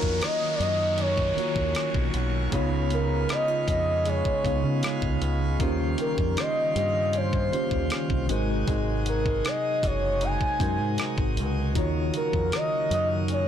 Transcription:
Already playing: D#3 F#3 A#3 C#4 F4 F#4 A#4 C#5, downlifter
0.03 F2, kick
0.21 A#4 D#5, cross-stick, closed hi-hat
0.55 D5
0.60 F#2 F#4 D#5, closed hi-hat
0.98 C#4 C#5, closed hi-hat
1.18 kick
1.36 D#3 A#3 F4 F#4 A#4 C#5, muted fingered electric bass stroke, closed hi-hat
1.56 D#2, kick
1.75 C#4, cross-stick, closed hi-hat
1.94 B1, kick
2.13 B1 F#4, closed hi-hat
2.52 C#2 C#3 G#3 B3 D#4 F4 C#5, kick, closed hi-hat
2.90 B3 A#4, closed hi-hat
3.29 D#4 D#5, cross-stick, closed hi-hat
3.48 F4
3.67 F2 B3 D#5, kick, closed hi-hat
4.06 G#3 C#5, closed hi-hat
4.25 kick
4.44 C#2 C#3 B3 D#4 F4 D#5, kick, closed hi-hat
4.64 C#3
4.83 G#3, cross-stick, closed hi-hat
5.02 C#2, kick
5.21 C#2 B3, closed hi-hat
5.59 D#2 D#3 G3 A#3 C#4 F4 G4 C5, kick, closed hi-hat
5.98 G4 A#4, closed hi-hat
6.18 F2, kick
6.37 C5 D#5, cross-stick, closed hi-hat
6.76 G2 G4 D#5, closed hi-hat
7.13 C#4 C5, closed hi-hat
7.33 kick
7.51 D#3 A#3 C#4 F4 G4 C5, muted fingered electric bass stroke, closed hi-hat
7.71 D#2, kick
7.90 C#4, cross-stick, closed hi-hat
8.10 C2, kick
8.29 G#1 C3 F#3 G#3 D#4 F#4 A#4 C5, closed hi-hat
8.68 G#1 G#3, kick, closed hi-hat
9.06 F#4 A#4, closed hi-hat
9.26 kick
9.45 D#5, cross-stick, closed hi-hat
9.83 F#1 F#4 C#5, kick, closed hi-hat
10.21 D#4 G#5, closed hi-hat
10.41 kick
10.59 F#2 G#3 D#4 F#4 A#4 C5, kick, closed hi-hat
10.79 G#2
10.98 D#4, cross-stick, closed hi-hat
11.18 G#1, kick
11.37 C#2 F#4, closed hi-hat
11.74 D#2 C#3 D#3 A#3 D#4 F4 F#4 C#5, kick, closed hi-hat
12.14 F#4 A#4, closed hi-hat
12.33 F2, kick
12.52 A#4 D#5, cross-stick, closed hi-hat
12.91 F#2 F#4 D#5, closed hi-hat
13.28 C#4 C#5, closed hi-hat

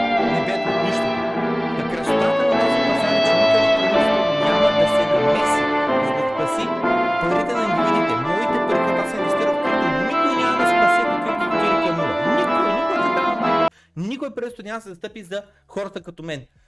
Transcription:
Already playing: G1 G2 D3 G3 A#3 D4 G4 F5
0.16 E2 E3 G3 A#3 E4 G4 E5
0.64 A#1 A#2 E3 G3 A#3 E4 G4
1.34 E2 E3 G3 A#3 E4 G4
2.06 A1 A2 E3 A3 C#4 E4 A4 C#5
2.52 E1 E2 E3 A3 C#4 E4 A4 E5
3.01 E5
3.22 A1 A2 E3 A3 C#4 E4 A4
3.26 A4
3.71 C2
3.77 B1
3.83 C2
3.89 C#2
3.94 D2 D3 F3 A3 D4 F4 A4 D5
4.40 A1 A2 F3 A3 D4 F4 A4
5.13 D2 D3 F3 A3 D4 F4 A4
5.17 A4
5.39 D4 D5
5.87 A1 A2 C3 A3 B3 C4 E4 C5
6.35 E4 E5
6.59 E1 E2 C3 A3 B3 E4
6.82 B1 B2 D3 A3 B3 F4 F5
7.30 F1 F2 D3 A3 B3 D4 F4 D5
7.53 D2 E4 E5
7.59 C#2
7.65 D2 F4 F5
7.71 D#2
7.77 E2 E3 G#3 B3 E4 G#4 E5
8.24 D4 D5
8.48 B1 B2 E3 G#3 B3 G#4
8.70 F2 C3 F3 A3 C4 E4 C5
9.17 C2 C3 F3 A3 D4 E4 D5
9.63 D2 D3 F#3 A3 C4 E4 C5
9.67 C4
10.11 E4 E5
10.15 E4
10.36 A1 A2 D3 F#3 A3 E4
10.58 D2 D3 F3 B3 F4 F5
11.04 D2 D3 F3 B3 D4 F4 D5
11.08 D4
11.28 D2 E4 E5
11.35 C#2
11.40 D2 F4 F5
11.47 D#2 E5
11.51 E2 E3 G#3 B3 E4 G#4
11.98 D4 D5
12.23 B1 B2 E3 G#3 B3 G#4
12.45 E2 E3 G#3 B3 E4 G#4 E5
12.92 B1 B2 E3 G#3 B3 F4 G#4 F5
12.98 F4
13.17 D2 F4 F5
13.23 C#2 F4
13.32 D2
13.38 D#2 E4
13.43 E2 E3 G#3 B3 E4 G#4 E5

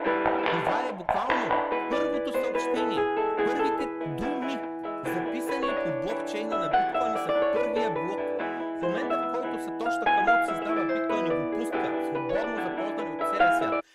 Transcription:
0.04 E2 B2 D3 E3 G3 B3 D4 E4 B4
0.26 D3 G3 B3 E4
0.33 B2 D3 G3 B3 E4
0.38 B2 D3 G3 B3 E4
0.42 B2 D3 G3 B3 E4, clap
0.47 E2 B2 D3 G3 B3 D4 E4 B4
0.67 D3 G3 B3 D4 E4 B4, clap
0.88 muted nylon-string guitar stroke
1.29 D3 G3 B3 D4 E4 B4, clap
1.50 D3 G3 B3 D4 E4 B4, clap
1.71 E2 B2 E3 G#3 B3 E4 B4
1.91 E3 G#3 B3 E4 D5
2.13 E4, muted nylon-string guitar stroke
2.33 E3 G#3 B3 E4 C5
2.54 E2 B2 E3 G#3 B3 E4 B4
2.74 E3 G#3 B3 E4 A4
2.96 G#4, muted nylon-string guitar stroke
3.17 E3 G#3 B3 E4 A4
3.37 E2 B2 E3 G#3 B3 E4 G#4
3.59 E3 G#3 B3 E4 A4
3.79 B4, muted nylon-string guitar stroke
4.01 E3 G#3 B3 E4
4.21 E2 B2 E3 G#3 B3 E4
4.42 E3 G#3 B3 E4
4.63 muted nylon-string guitar stroke
4.83 E3 G#3 B3 E4 E5
5.04 E2 B2 D3 E3 G3 B3 E4
5.25 D3 G3 B3 E4 B4
5.46 D3 G3 B3 E4 B4
5.63 C#5
5.67 D3 G3 B3 D4 E4
5.76 D5
5.88 muted nylon-string guitar stroke
6.09 D3 E3 G3 B3 E4
6.51 D3 G3 B3 E4 E5
6.71 E2 B2 D3 E3 G3 B3 E4 F#5
6.92 D3 G3 B3 E4 E5
7.14 D3 G3 B3 E4 D5
7.29 D5
7.34 D3 G3 B3 D4 E4
7.42 C#5
7.55 B4, muted nylon-string guitar stroke
7.76 D3 E3 G3 B3 E4 A4
7.96 B4
8.18 D3 G3 B3 E4
8.39 E2 B2 E3 G#3 B3 E4
8.59 E3 G#3 B3 E4
8.81 E3 G#3 B3 E4 C5
8.97 D5
9.01 E3 G#3 B3 E4
9.10 E5
9.22 muted nylon-string guitar stroke
9.43 E3 G#3 B3 E4
9.86 F5
10.06 E2 B2 E3 G#3 B3 E4 G#5
10.27 E3 G#3 B3 E4 F5
10.48 E3 G#3 B3 E4 E5
10.62 E5
10.69 E3 G#3 B3 E4
10.76 D5
10.89 C5, muted nylon-string guitar stroke
11.09 E3 G#3 B3 E4 B4
11.30 D5
11.52 G#4
11.72 E2 B2 D3 E3 G3 B3 D4 E4 G4 B4
11.94 D3 G3 B3 E4
12.15 B4, muted nylon-string guitar stroke
12.29 C#5
12.35 D3 G3 B3 D4 E4
12.44 D5
12.56 E2 B2 D3 G3 B3 E4
12.77 D3 E3 G3 B3 E4
12.98 B4, muted nylon-string guitar stroke
13.19 D3 G3 B3 E4 E5
13.39 E2 B2 E3 G#3 B3 E4 F5
13.59 E3 G#3 B3 E4 E5
13.72 D5

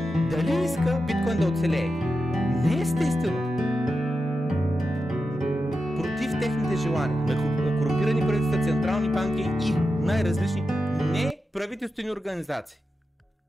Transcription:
Already playing: E2 E3 A3 C#4 E4
0.14 E3
0.47 C#4
0.76 E2 B3
1.09 G3
1.38 E3
1.70 D4
2.01 B2
2.34 G3
2.64 E3
2.96 B3
3.26 B2 B3
3.58 A3
3.87 D3
4.50 F#2
4.80 A3
5.10 B2
5.40 C#3
5.72 D2 F#4
6.03 A3
6.33 D3
6.64 F#4
6.95 A2
7.27 A3
7.58 D3
7.89 F#4
8.20 D2 F#4
8.52 A3
8.83 D3
9.14 F#4
9.44 A2
9.75 E2
10.06 F#2
10.37 G2 D4
10.69 B3
10.99 D3

